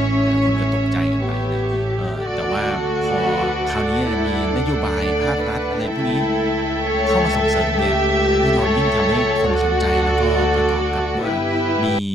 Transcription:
0.00 1.97 A1 medium
0.00 1.18 C#4 medium
0.00 1.70 C#5 medium
0.00 2.00 C#5 soft
0.00 2.00 E5 soft
1.21 1.73 B3 medium
1.21 2.22 G4 medium
1.73 2.22 A3 soft
2.21 5.82 D2 soft
2.21 5.83 A3 soft
2.21 4.07 F#4 medium
2.21 5.83 A4 medium
2.21 5.82 D5 soft
2.21 2.67 D5 medium
2.21 5.82 F#5 soft
2.69 3.16 A4 soft
3.18 3.62 B4 soft
3.64 4.97 A4 medium
4.07 4.51 E4 medium
4.51 5.86 D4 medium
4.97 5.41 D5 medium
5.41 5.86 B4 soft
5.86 9.44 C#2 medium
5.86 11.22 A3 medium
5.86 6.86 E4 medium
5.86 11.22 A4 medium
5.86 6.86 A4 medium
5.86 9.44 E5 medium
5.86 9.44 G5 medium
6.86 7.74 A4 medium
6.86 7.31 C#5 medium
7.33 7.75 E5 medium
7.76 8.63 G4 medium
7.76 8.61 E5 medium
8.62 9.48 A4 medium
8.62 9.46 C#5 medium
9.48 11.26 D2 medium
9.48 11.22 F#4 medium
9.48 11.26 A4 medium
9.48 11.23 D5 medium
9.48 11.23 F#5 soft
11.26 11.99 G1 medium
11.26 11.99 B3 medium
11.26 11.99 E4 medium
11.26 11.99 G4 medium
11.26 11.99 B4 medium
11.26 11.99 E5 medium
11.26 11.99 G5 soft

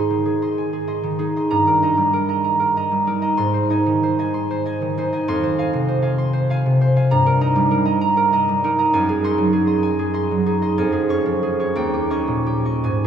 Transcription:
0.00 1.54 G#2 soft
0.00 1.18 D#4 soft
0.00 0.24 G#4 soft
0.00 0.41 D#5 soft
0.00 0.57 G#5 soft
0.00 0.41 C6 medium
0.10 1.02 D#3 soft
0.25 0.72 G#4 soft
0.42 0.86 D#5 soft
0.42 0.87 C6 soft
0.58 1.54 G#5 soft
0.73 1.17 G#4 soft
0.88 1.35 D#5 soft
0.88 1.36 C6 soft
1.03 1.53 D#3 soft
1.19 1.82 D#4 soft
1.19 1.53 G#4 soft
1.36 1.82 D#5 soft
1.36 1.54 C6 soft
1.50 3.42 G2 soft
1.50 1.82 A#5 medium
1.67 2.12 A#4 soft
1.83 3.06 D#4 soft
1.83 2.28 D#5 soft
1.83 2.28 A#5 soft
1.97 2.90 G3 soft
2.13 2.58 A#4 soft
2.29 2.75 D#5 soft
2.29 2.43 A#5 soft
2.44 2.76 A#5 soft
2.60 3.06 A#4 soft
2.77 3.21 D#5 soft
2.77 3.21 A#5 soft
2.92 3.41 G3 soft
3.07 3.69 D#4 soft
3.07 3.41 A#4 soft
3.22 3.69 D#5 soft
3.22 3.41 A#5 soft
3.37 5.31 G#2 soft
3.37 4.33 C6 medium
3.54 4.02 C5 soft
3.70 4.97 D#4 soft
3.70 4.18 D#5 soft
3.70 4.18 G#5 soft
3.86 4.80 D#3 soft
4.03 4.49 C5 soft
4.19 4.65 D#5 soft
4.19 4.65 G#5 soft
4.34 5.27 C6 medium
4.51 4.97 C5 soft
4.66 5.12 D#5 soft
4.66 5.12 G#5 soft
4.82 5.31 D#3 soft
4.98 5.31 D#4 soft
4.98 5.42 C5 medium
5.13 5.31 D#5 soft
5.13 5.58 G#5 soft
5.28 7.13 F2 medium
5.28 6.17 C6 medium
5.43 5.87 C5 soft
5.58 6.01 F5 soft
5.58 6.01 G#5 soft
5.73 6.65 C3 soft
5.89 6.32 C5 soft
6.02 6.49 F5 soft
6.02 6.50 G#5 soft
6.18 7.13 C6 medium
6.33 6.80 C5 medium
6.50 6.95 F5 soft
6.50 6.95 G#5 medium
6.66 7.14 C3 soft
6.81 7.14 C5 medium
6.96 7.14 F5 soft
6.96 7.14 G#5 soft
7.11 8.95 G2 medium
7.11 7.40 A#5 medium
7.26 7.70 A#4 medium
7.41 8.63 D#4 soft
7.41 7.84 D#5 soft
7.41 7.85 A#5 medium
7.56 8.48 G3 medium
7.71 8.16 A#4 medium
7.85 8.32 D#5 soft
7.85 8.00 A#5 soft
8.01 8.32 A#5 medium
8.17 8.63 A#4 medium
8.33 8.78 D#5 soft
8.33 8.78 A#5 medium
8.49 8.96 G3 soft
8.64 9.23 D#4 medium
8.64 8.96 A#4 medium
8.79 9.23 D#5 medium
8.79 8.96 A#5 medium
8.93 10.80 F#2 medium
8.93 9.82 G#5 medium
9.09 9.52 G#4 medium
9.24 10.45 D#4 soft
9.24 9.66 D#5 soft
9.24 9.66 C6 medium
9.38 10.30 F#3 soft
9.53 9.98 G#4 soft
9.67 10.13 D#5 soft
9.67 10.13 C6 medium
9.83 10.77 G#5 medium
9.99 10.45 G#4 medium
10.14 10.61 D#5 soft
10.14 10.61 C6 medium
10.31 10.80 F#3 soft
10.46 10.80 D#4 soft
10.46 10.91 G#4 soft
10.62 10.80 D#5 soft
10.62 10.80 C6 soft
10.78 11.79 F2 medium
10.78 11.79 G#5 medium
10.92 11.42 G#4 medium
11.09 12.09 C#4 soft
11.09 11.59 C#5 soft
11.09 11.59 C#6 medium
11.26 11.78 F3 soft
11.43 11.78 G#4 soft
11.60 12.88 C#5 soft
11.60 12.10 C#6 soft
11.76 12.88 D#2 medium
11.76 12.88 G5 medium
11.94 12.45 G4 soft
12.10 12.88 C#4 soft
12.10 12.64 D#5 soft
12.10 12.64 C#6 medium
12.27 12.87 A#2 soft
12.46 12.88 G4 soft
12.65 13.07 D#5 soft
12.65 12.88 C#6 soft
12.84 13.07 G#2 medium
12.84 13.07 G#5 soft

